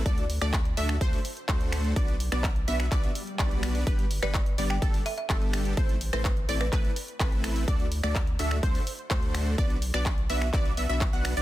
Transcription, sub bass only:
X:1
M:4/4
L:1/16
Q:1/4=126
K:Dmix
V:1 name="Sub bass" clef=bass
D,,3 D,,3 D,,2 D,, z3 D,,4 | B,,,3 B,,,3 B,,,2 B,,, z3 B,,,4 | G,,,3 G,,,3 G,,,2 G,,, z3 G,,,4 | A,,,3 A,,,3 A,,,2 A,,, z3 A,,,4 |
D,,3 D,,3 D,,2 D,, z3 D,,4 | B,,,3 B,,,3 B,,,2 B,,,2 B,,, B,,,2 B,,,2 B,,, |]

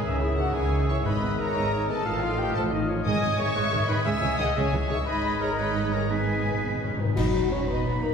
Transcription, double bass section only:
X:1
M:6/8
L:1/8
Q:3/8=118
K:G#m
V:1 name="Double bass section" clef=bass
C,,3 C,,3 | G,,,3 G,,,3 | =A,,,3 A,,,3 | G,,, G,,, G,,, G,,, G,,, G,,, |
C,, C,, C,, C,, C,, C,, | G,,,6- | G,,,4- G,,, z | [K:B] B,,, B,,, B,,, B,,, B,,, B,,, |]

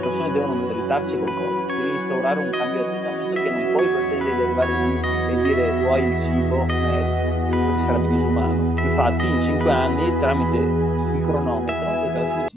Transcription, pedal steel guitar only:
X:1
M:3/4
L:1/16
Q:1/4=72
K:E
V:1 name="Pedal steel guitar"
B6 B2 c4 | d4 e2 c2 B2 c2 | d2 e6 d3 z | B6 e2 d2 B2- |
B4 z4 e4 |]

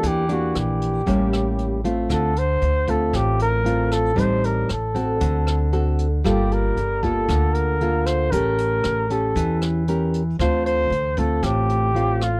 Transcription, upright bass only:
X:1
M:4/4
L:1/8
Q:1/4=116
K:Dphr
V:1 name="Upright bass" clef=bass
=E,,2 B,,,2 A,,,4 | D,,2 D,,2 A,,,4 | A,,,2 A,,,2 D,,4 | G,,,2 G,,,2 D,,4 |
A,,,2 A,,,2 =E,,4 | D,,2 D,,2 A,,,4 |]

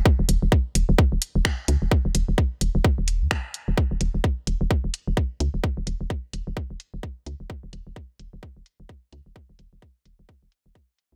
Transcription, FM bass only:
X:1
M:4/4
L:1/16
Q:"Swing 16ths" 1/4=129
K:Dbmix
V:1 name="FM bass" clef=bass
z E,,, E,,, E,,, z2 E,,, E,,, z E,,, z E,,, z2 D,, E,,, | z E,,, E,,, E,,, z2 E,,, E,,, z E,,,2 E,, z3 E,,, | z E,,, E,,, E,,, z2 E,,, E,,, z E,,, z E,,, z2 D,, E,,, | z E,,, E,,, E,,, z2 E,,, E,,, z E,,, z E,,, z2 D,, E,,, |
z E,,, E,,, E,,, z2 E,,, E,,, z E,,, z E,,, z2 D,, E,,, | z E,,, E,,, E,,, z2 E,,, E,,, z E,,, z E,,, z4 |]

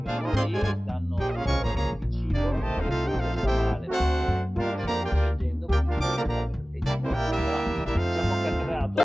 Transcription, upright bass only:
X:1
M:4/4
L:1/8
Q:"Swing" 1/4=212
K:F
V:1 name="Upright bass" clef=bass
B,,2 _A,,2 G,,2 F,,2 | B,,,2 (3C,, B,,, _A,,, (3_D,, B,,, A,,, B,,,2 | F,,,2 (3A,,, F,,, _E,,, C,,2 B,,,2 | A,,,2 E,, z D,,2 ^F,,2 |
G,,2 F,,2 D,,2 _E,,2 | D,,2 C,,2 B,,,2 D,,2 | C,,2 B,,,2 D,,2 (3E,, C,, B,,, | F,,2 G,,2 (3_E,, C,, A,,, G,,2 |]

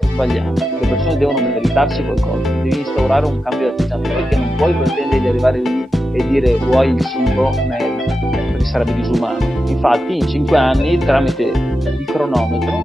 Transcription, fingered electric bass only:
X:1
M:4/4
L:1/16
Q:"Swing 16ths" 1/4=112
K:Am
V:1 name="Fingered electric bass" clef=bass
A,,,2 E,,2 z2 G,, G,,,2 z3 A,,,4 | A,,,2 E,,2 z2 G,, G,,,2 z3 A,,,4 | A,,,2 E,,2 z2 G,, G,,,2 z3 A,,,4 | A,,,2 E,,2 z2 G,, G,,,2 z3 A,,,4 |
D,,2 A,,,2 z2 C, C,,2 z3 D,,4 | D,,2 A,,,2 z2 C, C,,2 z3 E,,4 |]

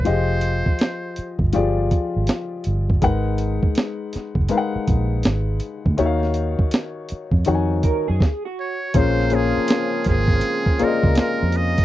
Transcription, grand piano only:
X:1
M:4/4
L:1/16
Q:"Swing 16ths" 1/4=81
K:Bbm
V:1 name="Grand piano"
[F,F=GAe]6- [F,FGAe] z [F,FGA=d]6- [F,FGAd] z | [A,EB_cg]6- [A,EBcg] z [A,EBcfg]6- [A,EBcfg] z | [E,EGd=ef]6- [_E,EGd=ef] z [_E,EGdga]4 z4 | [B,DFAc]2 [B,DFAc]6- [B,DFAc] z [B,FAc=de]6 |]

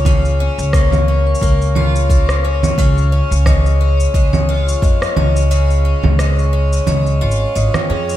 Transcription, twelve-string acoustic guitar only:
X:1
M:4/4
L:1/8
Q:"Swing 16ths" 1/4=88
K:Db
V:1 name="Twelve-string acoustic guitar"
[D,B,DF] D B, D B, F B, D | D, D A, D A, F A, D | D, D A, D A, F A, D |]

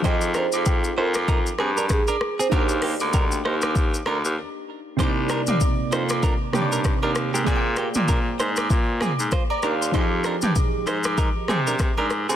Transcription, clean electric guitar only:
X:1
M:4/4
L:1/16
Q:"Swing 16ths" 1/4=97
K:Cm
V:1 name="Clean electric guitar"
[Ec] z [DB] z3 [Ec] z [EB] z [CA] [DB] z [DB] z [CA] | [DB] z [B,G] z [DB] z [Ec] z3 [DB] z4 z | [Ec] z [DB] z3 [Ec] z [DB] z [B,G] [DB] z [DB] z [B,G] | [CA] z [B,G] z [DB] z [Ec] z3 [CA] z [Fc] z [DB] z |
[Ec] z [DB] z3 [Ec] z [EB] z [CA] [DB] z [DB] z [CA] |]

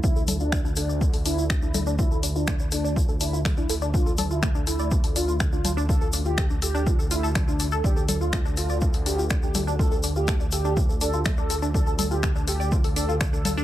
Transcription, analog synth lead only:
X:1
M:4/4
L:1/16
Q:1/4=123
K:Dm
V:1 name="Analog synth lead"
E2 z D2 z D2 z2 E2 z E2 z | E2 z D2 z D2 z2 E2 z E2 z | F2 z E2 z E2 z2 F2 z F2 z | A2 z G2 z G2 z2 E2 z D2 z |
G2 z F2 z F2 z2 G2 z G2 z | A2 z G2 z G2 z2 A2 z A2 z | A2 z G2 z G2 z2 A2 z A2 z |]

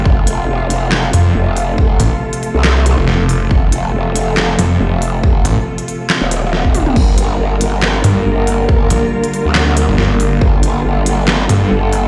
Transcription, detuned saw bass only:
X:1
M:4/4
L:1/16
Q:"Swing 16ths" 1/4=139
K:Fmix
V:1 name="Detuned saw bass" clef=bass
z8 z2 F,,2 z4 | z2 A,,, z8 F,,,2 F,,,3 | z8 z2 F,,2 z4 | z2 A,,, z12 z |
z8 z2 G,,2 z4 | z2 B,,, z8 G,,,2 G,,,3 | z8 z2 G,,2 z4 |]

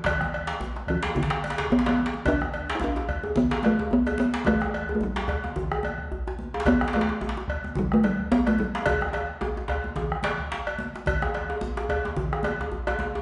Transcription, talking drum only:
X:1
M:4/4
L:1/16
Q:"Swing 16ths" 1/4=109
K:G
V:1 name="Talking drum"
E,6 E,2 D,4 B, B,3 | D3- D/2 E/2 D4 B,2 A,2 B,2 B,2 | A,3- A,/2 A,/2 G,8- G,2 z2 | B,2 A,6 G, A, G,2 B, A, G,2- |
G,12 z4 | z16 |]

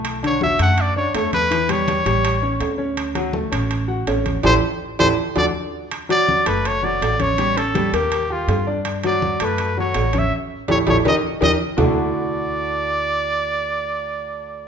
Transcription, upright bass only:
X:1
M:4/4
L:1/8
Q:1/4=164
K:D
V:1 name="Upright bass" clef=bass
B,,,3 F,,3 E,,2- | E,,3 A,,,3 D,,2- | D,,3 A,,,3 A,,,2 | A,,, z2 A,,, z D,, z2 |
z3 F,,,3 A,,,2- | A,,,3 _E,,3 G,,2- | G,,3 F,,3 A,,,2 | z2 A,,, A,,, _E,, z E,, z |
D,,8- | D,,8 |]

